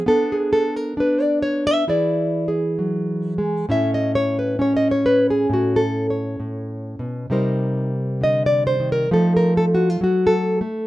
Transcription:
0.06 B3 D4 A4
0.32 G#4
0.53 A4
0.76 A#4
0.97 D4 B4
1.22 D5
1.42 C#5
1.67 E5
1.88 E3 E4 G#4 D5
2.48 G#4
2.78 F#3
3.38 G#3
3.69 A2 C#4 E4 E5
3.94 D#5
4.15 C#5
4.39 B4
4.59 C#4 C#5
4.77 D#5
4.91 C#5
5.06 B4
5.30 G#4
5.50 A2 F#4
5.76 A4
6.10 C#5
6.40 A2
6.99 B2
7.30 C3 G3 D#4 A#4 C5
8.21 D3 D#5
8.46 D5
8.67 C5
8.80 D#3
8.92 A#4
9.11 F3 A3 D#4 A4
9.37 A#4
9.57 A4
9.75 F#4
9.90 F4
10.01 F#3 F#4
10.27 A4
10.61 A3

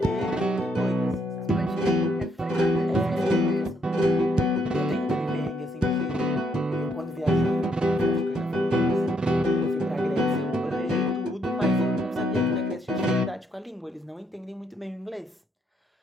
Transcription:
0.02 B2 F#3 D#4 A4, muted nylon-string guitar stroke
0.18 A4 B4
0.23 B3 D#4 F#4
0.27 F#3 B3 D#4 F#4
0.31 F#3 B3 D#4 F#4
0.36 F#3 B3 D#4 F#4 G4
0.41 B2 F#3 B3 D#4 F#4
0.57 B3 D#4 F#4 A4
0.75 B2 F#3 B3 D#4 F#4 B4
1.13 muted nylon-string guitar stroke
1.49 E2 B2 E3 G3 B3 F#4, muted nylon-string guitar stroke
1.67 E3 G3 B3 F#4
1.76 F#3 B3 G4 B4
1.81 F#3 B3 G4 B4
1.85 E3 F#3 B3 F#4 G4 B4
2.03 B3 G4 B4
2.21 muted nylon-string guitar stroke
2.39 E3 B3 F#4
2.49 F#3 B3 G4 B4
2.53 F#3 B3 G4 B4
2.58 E3 F#3 B3 G4 B4
2.75 E3 G3 B3 F#4 G4 B4
2.94 E2 B2 E3 G3 B3 F#4, muted nylon-string guitar stroke
3.12 E3 G3 B3 F#4
3.16 F#3 B3 G4 B4
3.21 F#3 B3 G4 B4
3.25 E3 F#3 B3 G4 B4
3.30 E3 F#3 G3 B3 F#4 G4 B4
3.48 B3 G4 B4
3.65 muted nylon-string guitar stroke
3.83 E3 G3 B3 F#4
3.92 F#3 B3 G4 B4
3.97 F#3 B3 G4 B4
4.02 E3 F#3 B3 G4 B4
4.19 E3 G3 B3 F#4 G4 B4
4.37 D3 F#3 B3 F#4 B4, muted nylon-string guitar stroke
4.56 B3 F#4 B4
4.65 D3 A3 B3 F#4
4.70 D3 F#3 A3 B3 F#4
4.74 D3 A3 B3 F#4 B4
4.91 A3 B3 F#4 B4
5.09 D3 A3 B3 F#4, muted nylon-string guitar stroke
5.28 B3 F#4 B4
5.46 muted nylon-string guitar stroke
5.81 D3 F#3 B3 F#4 B4, muted nylon-string guitar stroke
6.00 B3 F#4 B4
6.09 D3 A3 B3 F#4
6.14 D3 F#3 A3 B3 F#4
6.18 D3 A3 B3 F#4 B4
6.36 A3 B3 F#4 B4
6.54 D3 A3 B3 F#4, muted nylon-string guitar stroke
6.72 B3 F#4 B4
6.91 muted nylon-string guitar stroke
7.26 E2 B2 E3 F#3 G3 B3 F#4 G4 B4
7.44 E3 G3 B3 F#4 G4 B4
7.63 E3 G3 B3 F#4, muted nylon-string guitar stroke
7.72 B2 E3 G3 B3 F#4
7.76 B2 E3 G3 B3 F#4
7.81 E2 B2 E3 G3 B3 F#4 G4 B4
7.99 E3 F#3 B3 G4 B4, muted nylon-string guitar stroke
8.17 B3 G4 B4
8.35 E3 G3 B3 F#4, muted nylon-string guitar stroke
8.53 E3 G3 B3 F#4 G4 B4
8.70 E2 B2 E3 F#3 G3 B3 F#4 G4 B4
8.89 E3 G3 B3 F#4 G4 B4
9.07 E3 G3 B3 F#4, muted nylon-string guitar stroke
9.17 B2 E3 G3 B3 F#4
9.21 B2 E3 G3 B3 F#4
9.26 E2 B2 E3 G3 B3 F#4 G4 B4
9.44 E3 F#3 B3 G4 B4, muted nylon-string guitar stroke
9.62 B3 G4 B4
9.80 E3 G3 B3 F#4, muted nylon-string guitar stroke
9.97 E3 G3 B3 F#4 G4 B4
10.16 D3 F#3 A3 B3 F#4 B4
10.34 B3 F#4 B4
10.52 D3 A3 B3 F#4, muted nylon-string guitar stroke
10.71 A3 B3 F#4 B4
10.89 D3 F#3 B3 F#4 B4, muted nylon-string guitar stroke
11.07 B3 F#4 B4
11.26 muted nylon-string guitar stroke
11.43 A3 B3 F#4 B4
11.61 B2 D#3 F#3 B3 D#4 F#4 B4
11.80 F#3 B3 D#4 B4
11.97 F#3 B3 D#4 F#4, muted nylon-string guitar stroke
12.16 F#3 B3 D#4 F#4 B4
12.34 B2 D#3 F#3 B3 D#4 B4, muted nylon-string guitar stroke
12.52 F#3 B3 D#4 B4
12.70 muted nylon-string guitar stroke
12.88 F#3 B3 D#4 F#4 B4
12.98 D#3 F#3 B3 D#4 F#4 B4
13.02 D#3 F#3 B3 D#4 F#4 B4
13.07 B2 D#3 F#3 B3 D#4 F#4 B4

